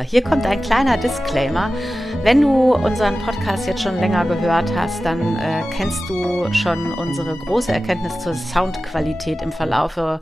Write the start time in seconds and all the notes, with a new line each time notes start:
0.24 E2 G#3 G#4 E5
0.45 B3 B4
0.66 G#3 G#4 G#5
0.87 E2 E4 A4 F#5
1.08 C#4 C#5 E5
1.30 E4 A4
1.50 E2 A3 A4 D#5
1.72 B3 B4
1.92 A3 A4
2.13 E2 B3 B4
2.34 A3 A4
2.54 B3 B4
2.74 E2 G#3 G#4 G#5
2.96 B3 B4
3.16 G#3 G#4 B5
3.36 F#2 A3 A4 A5
3.57 B3 B4 F#5
3.77 A3 A4
3.98 G#2 G#3 G#4 E5
4.19 B3 B4
4.39 G#3 G#4
4.59 G#2 B3 B4
4.80 G#3 G#4
5.00 B3 B4
5.21 A2 A5
5.61 C#4 E4 C#6
5.82 E2 D#6
6.02 C#6
6.23 C#4 E4
6.44 G#2 B5
6.84 B3 E4
7.07 C#3
7.47 C#4 E4
7.67 A2 F#5
7.89 A5
8.10 C#4 F#4
8.31 B2 G#5
8.52 F#5
8.74 D#4 G#4
8.95 E2 E5
9.39 E4 G#4
9.61 B2